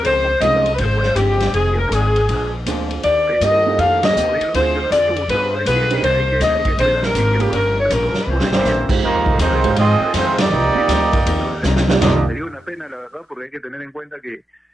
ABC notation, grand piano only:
X:1
M:4/4
L:1/8
Q:"Swing" 1/4=160
K:Cm
V:1 name="Grand piano"
z2 [A,_DEFc] z4 z | z6 [B,CDFA]2 | z3 [B,DEFG]3 z2 | [CD=EFA] z6 [CD_EGB] |
z6 z [B,_DFGB] | z6 z [A,EFGc]- | [A,EFGc]2 z [A,EFGc] z4 | z [B,EFGd] z4 z [C,B,EFGd] |
[B,EFGd] z6 z |]